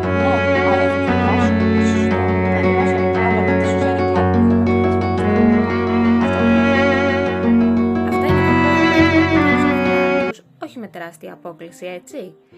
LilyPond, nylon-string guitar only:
\new Staff \with { instrumentName = "Nylon-string guitar" } { \time 6/8 \key fis \minor \tempo 4. = 58 fis,16 a16 cis'16 fis'16 cis'16 fis'16 fis,16 a16 cis'16 fis'16 cis'16 fis'16 | fis,16 a16 cis'16 fis'16 cis'16 fis'16 fis,16 a16 cis'16 fis'16 cis'16 fis'16 | fis,16 ais16 e'16 fis'16 e'16 fis'16 fis,16 ais16 e'16 fis'16 e'16 fis'16 | fis,16 ais16 e'16 fis'16 e'16 fis'16 fis,16 ais16 e'16 fis'16 e'16 fis'16 |
fis16 b16 d'16 fis'16 d'16 fis'16 fis16 b8 fis'8 fis'16 | }